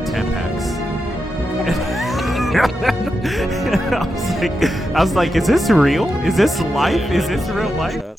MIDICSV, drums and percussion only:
0, 0, Header, 1, 2, 480
1, 0, Start_track
1, 0, Key_signature, -6, "minor"
1, 0, Tempo, 495868
1, 1346, Time_signature, 4, 2, 24, 8
1, 7757, End_track
2, 0, Start_track
2, 0, Title_t, "Taiko and cinematic ensemble drums"
2, 150, Note_on_c, 9, 43, 62
2, 247, Note_off_c, 9, 43, 0
2, 270, Note_on_c, 9, 41, 95
2, 366, Note_off_c, 9, 41, 0
2, 390, Note_on_c, 9, 43, 55
2, 487, Note_off_c, 9, 43, 0
2, 512, Note_on_c, 9, 43, 51
2, 609, Note_off_c, 9, 43, 0
2, 625, Note_on_c, 9, 41, 82
2, 722, Note_off_c, 9, 41, 0
2, 865, Note_on_c, 9, 43, 63
2, 962, Note_off_c, 9, 43, 0
2, 981, Note_on_c, 9, 41, 85
2, 1077, Note_off_c, 9, 41, 0
2, 1106, Note_on_c, 9, 43, 62
2, 1202, Note_off_c, 9, 43, 0
2, 1344, Note_on_c, 9, 41, 96
2, 1441, Note_off_c, 9, 41, 0
2, 1710, Note_on_c, 9, 43, 51
2, 1807, Note_off_c, 9, 43, 0
2, 2070, Note_on_c, 9, 43, 66
2, 2167, Note_off_c, 9, 43, 0
2, 2194, Note_on_c, 9, 41, 93
2, 2291, Note_off_c, 9, 41, 0
2, 2312, Note_on_c, 9, 43, 59
2, 2409, Note_off_c, 9, 43, 0
2, 2431, Note_on_c, 9, 43, 60
2, 2528, Note_off_c, 9, 43, 0
2, 2550, Note_on_c, 9, 41, 80
2, 2646, Note_off_c, 9, 41, 0
2, 2787, Note_on_c, 9, 45, 89
2, 2884, Note_off_c, 9, 45, 0
2, 2909, Note_on_c, 9, 48, 91
2, 3006, Note_off_c, 9, 48, 0
2, 3025, Note_on_c, 9, 45, 100
2, 3122, Note_off_c, 9, 45, 0
2, 3144, Note_on_c, 9, 43, 93
2, 3241, Note_off_c, 9, 43, 0
2, 3268, Note_on_c, 9, 41, 101
2, 3365, Note_off_c, 9, 41, 0
2, 3628, Note_on_c, 9, 43, 50
2, 3725, Note_off_c, 9, 43, 0
2, 3979, Note_on_c, 9, 43, 64
2, 4076, Note_off_c, 9, 43, 0
2, 4097, Note_on_c, 9, 41, 91
2, 4194, Note_off_c, 9, 41, 0
2, 4224, Note_on_c, 9, 43, 61
2, 4321, Note_off_c, 9, 43, 0
2, 4346, Note_on_c, 9, 43, 55
2, 4443, Note_off_c, 9, 43, 0
2, 4465, Note_on_c, 9, 41, 74
2, 4562, Note_off_c, 9, 41, 0
2, 4704, Note_on_c, 9, 43, 62
2, 4801, Note_off_c, 9, 43, 0
2, 4824, Note_on_c, 9, 41, 85
2, 4921, Note_off_c, 9, 41, 0
2, 4942, Note_on_c, 9, 43, 61
2, 5039, Note_off_c, 9, 43, 0
2, 5182, Note_on_c, 9, 41, 101
2, 5278, Note_off_c, 9, 41, 0
2, 5541, Note_on_c, 9, 43, 55
2, 5637, Note_off_c, 9, 43, 0
2, 5899, Note_on_c, 9, 43, 59
2, 5995, Note_off_c, 9, 43, 0
2, 6025, Note_on_c, 9, 41, 85
2, 6122, Note_off_c, 9, 41, 0
2, 6138, Note_on_c, 9, 43, 60
2, 6235, Note_off_c, 9, 43, 0
2, 6256, Note_on_c, 9, 43, 55
2, 6353, Note_off_c, 9, 43, 0
2, 6381, Note_on_c, 9, 41, 78
2, 6477, Note_off_c, 9, 41, 0
2, 6624, Note_on_c, 9, 43, 53
2, 6721, Note_off_c, 9, 43, 0
2, 6740, Note_on_c, 9, 41, 78
2, 6837, Note_off_c, 9, 41, 0
2, 6865, Note_on_c, 9, 43, 68
2, 6962, Note_off_c, 9, 43, 0
2, 7105, Note_on_c, 9, 41, 106
2, 7202, Note_off_c, 9, 41, 0
2, 7469, Note_on_c, 9, 43, 55
2, 7566, Note_off_c, 9, 43, 0
2, 7757, End_track
0, 0, End_of_file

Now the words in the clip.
Tampax. I was like, I was like, is this real? Is this life? Is this real life? chat